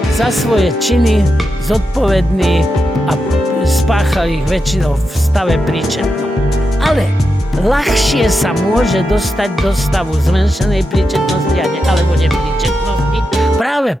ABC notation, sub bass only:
X:1
M:4/4
L:1/16
Q:"Swing 16ths" 1/4=88
K:Dm
V:1 name="Sub bass" clef=bass
D,, z2 D,, z D,,3 D,,,3 A,,,2 z D,, z | D,, z2 D,, z D,,3 D,,,3 A,,,2 z D,, z | G,,, z2 G,,, z G,,,3 G,,3 D,,,2 z G,,, z | G,,, z2 G,,, z G,,, z2 G,,,2 z D,,2 z G,,, z |
D,, z2 D,, z D,,3 D,,,3 A,,,2 z D,, z |]